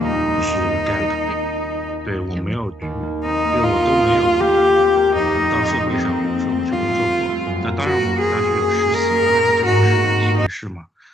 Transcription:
Already playing: D#2 G3 G4
0.00 C4 D#4
0.04 D#4 F4
2.82 D#2
3.03 A#3
3.24 C4 D#4
3.44 A#3
3.64 C4 F4
3.83 A#3
4.03 C4
4.21 A#3
4.40 A3 G4
4.59 A#3
4.78 C4
4.96 A#3
5.15 F2 D#4
5.34 A3
5.52 C4
5.71 A3
5.89 A#3 C4
6.09 A3
6.30 C4
6.51 A3
6.71 G3 F4
6.90 A3
7.09 C4
7.28 A3
7.46 F#2
7.64 A#3
7.83 C#4 F#4
8.01 A#3
8.19 C4 G#4
8.36 A#3
8.55 C#4
8.72 A#3
8.91 G#3 A#4
9.10 A#3
9.30 C#4
9.48 A#3
9.66 G#2 F#4
9.85 A#3
10.03 C4
10.21 A#3
10.38 C4 D#4

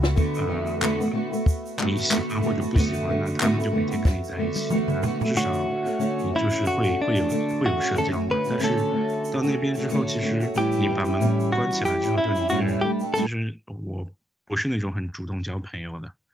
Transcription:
Already playing: C#2
0.02 A3 B3 F#4, snare, shaker
0.16 D3 A3 B3 F#4, kick, shaker
0.35 shaker
0.47 D3 A3 B3 F#4
0.66 shaker
0.81 D3 A3 B3 F#4, clap, shaker
0.98 A3 B3 F#4, shaker
1.12 D3 A3 B3 F#4
1.31 A3 B3 F#4, shaker
1.46 kick, shaker
1.66 shaker
1.77 D3 A3 B3 F#4, clap
1.97 shaker
2.09 D3 A3 B3 F#4, clap, shaker
2.30 shaker
2.42 D3 A3 B3 F#4, shaker
2.60 A3 B3 F#4, shaker
2.74 D3 A3 B3 F#4, kick, shaker
2.94 shaker
3.07 D3 A3 B3 F#4
3.26 shaker
3.40 D3 A3 B3 F#4, clap, shaker
3.58 A3 B3 F#4, shaker
3.72 D3 A3 B3 F#4
3.89 A3 B3 F#4, shaker
4.05 kick, snare, shaker
4.24 shaker
4.37 D3 A3 B3 F#4
4.55 high tom, shaker
4.70 D3 A3 B3 F#4, mid tom, shaker
4.88 mid tom, shaker
5.02 D3 A3 B3 F#4, floor tom, shaker
5.19 A3 B3 F#4, floor tom, shaker
5.34 D3 A3 C#4 F#4, shaker
5.54 shaker
5.66 D3 A3 C#4 F#4
5.83 A3 C#4 F#4, shaker
5.99 D3 A3 C#4 F#4, shaker
6.19 shaker
6.32 D3 A3 C#4 F#4
6.36 E4
6.50 shaker
6.65 F#4, shaker
6.83 A3 C#4 F#4, shaker
7.02 D4
7.15 A3 C#4 F#4, shaker
7.30 D3 A3 F#4, shaker
7.49 shaker
7.64 D3 A3 C#4 F#4
7.80 A3 C#4 F#4, shaker
7.94 D3 A3 C#4 F#4, shaker
7.98 A4
8.13 A3 C#4 F#4, shaker
8.28 D3 A3 C#4 F#4 B4
8.44 A3 C#4 F#4, shaker
8.59 D3 A3 C#4 F#4, shaker
8.64 A4
8.78 shaker
8.92 D3 A3 C#4 F#4
9.09 shaker
9.25 shaker
9.41 A3 C#4 F#4, shaker
9.75 A3 C#4 F#4, shaker
9.89 D3 A3 C#4 F#4, shaker
10.08 shaker
10.21 D3 A3 C#4 F#4
10.40 A3 C#4 F#4, shaker
10.54 A2 E3 G3 C#4 E4 G4, shaker
10.72 shaker
10.86 E3 G3 C#4 E4
11.05 G3 C#4 E4, shaker
11.19 A2 E3 G3 C#4 E4, shaker
11.40 shaker
11.52 E3 G3 C#4 E4 F#4
11.71 shaker
11.85 G4, shaker
12.04 G3 C#4 E4, shaker
12.18 E4
12.35 G3 C#4 E4, shaker
12.49 A2 E3 G3 C#4 E4 F#4, shaker
12.68 shaker
12.81 G3 A3 D4 G4
13.00 A3 D4 G4, shaker
13.14 G3 A3 D4 G4 A4, shaker

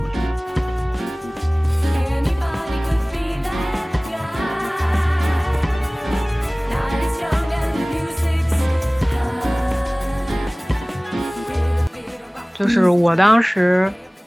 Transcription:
Already playing: F#1 A#4
0.14 A#1 F#3 A#3 C#4 F4 F#4 A#4, closed hi-hat, cabasa
0.37 closed hi-hat, cabasa
0.55 A#1, kick, cross-stick, closed hi-hat, cabasa
0.79 F#2 C#3, closed hi-hat, cabasa
0.98 F#3 A#3 C#4 F4 G4 A#4, open hi-hat, cabasa
1.21 A#3 F4, closed hi-hat, cabasa
1.40 D#2, closed hi-hat, cabasa
1.64 D#2 A#2, closed hi-hat, cabasa
1.82 G3 C#4 D#4 G4 G#4 A#4, closed hi-hat, cabasa
2.06 C2 D#2 A#2 A#4, closed hi-hat, cabasa
2.25 C#2 G4, kick, cross-stick, closed hi-hat, cabasa
2.47 D#2 A#2, cabasa
2.66 A#1 G3 C#4 D#4 G4 A#4, closed hi-hat, cabasa
2.91 D#2 A#2, kick, cabasa
3.09 F#1 F4, closed hi-hat, cabasa
3.32 F#2 C#3, cabasa
3.51 F#1 F#3 A#3 C#4 F4 F#4 A#4, closed hi-hat, cabasa
3.75 closed hi-hat, cabasa
3.93 kick, cross-stick, closed hi-hat, cabasa
4.17 F#2 C#3, closed hi-hat, cabasa
4.35 F#3 A#3 C#4 F4 G4 A#4, closed hi-hat, cabasa
4.60 A#3 F4, closed hi-hat, cabasa
4.77 D#2, closed hi-hat, cabasa
5.01 D#2 A#2, closed hi-hat, cabasa
5.19 G3 C#4 D#4 G4 G#4 A#4, closed hi-hat, cabasa
5.43 C#2 A#4, closed hi-hat, cabasa
5.47 D#2 A#2
5.62 C2 G#4, kick, cross-stick, closed hi-hat, cabasa
5.72 G4
5.81 G#4
5.85 D#2 A#2, cabasa
6.04 A#1 G3 C#4 D#4 G4 A#4, closed hi-hat, cabasa
6.29 D#2 A#2, cabasa
6.46 F#1 A#4, closed hi-hat, cabasa
6.71 F#2 C#3, cabasa
6.89 A#1 F#3 A#3 C#4 F4 A#4, closed hi-hat, cabasa
7.13 closed hi-hat, cabasa
7.31 A#1 G#4, kick, cross-stick, closed hi-hat, cabasa
7.55 F#2 C#3, closed hi-hat, cabasa
7.74 F#3 A#3 C#4 F4 A#4, open hi-hat, cabasa
7.98 F#2 C#3, closed hi-hat, cabasa
8.16 D#2, closed hi-hat, cabasa
8.41 D#2 A#2, closed hi-hat, cabasa
8.58 G3 C#4 D#4 G4 A#4 C5, closed hi-hat, cabasa
8.82 C2 D#2 A#2, closed hi-hat, cabasa
9.00 C#2 A#4, kick, cross-stick, closed hi-hat, cabasa
9.24 D#2 A#2, cabasa
9.43 A#1 G3 C#4 D#4 G4 A#4 C#5, closed hi-hat, cabasa
9.68 D#2 A#2, cabasa
9.85 F#1, closed hi-hat, cabasa
10.09 F#2 C#3, cabasa
10.27 F#1 F#3 A#3 C#4 F4 G#4 A#4, closed hi-hat, cabasa
10.51 closed hi-hat, cabasa
10.69 F#4, kick, cross-stick, closed hi-hat, cabasa
10.93 F#2 C#3, closed hi-hat, cabasa
11.11 F#3 A#3 C#4 F4 G#4 A#4, closed hi-hat, cabasa
11.36 A#3 F4, closed hi-hat, cabasa
11.54 D#2, closed hi-hat, cabasa
11.79 D#2 A#2, closed hi-hat, cabasa

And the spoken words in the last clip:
我觉得。就是我当时，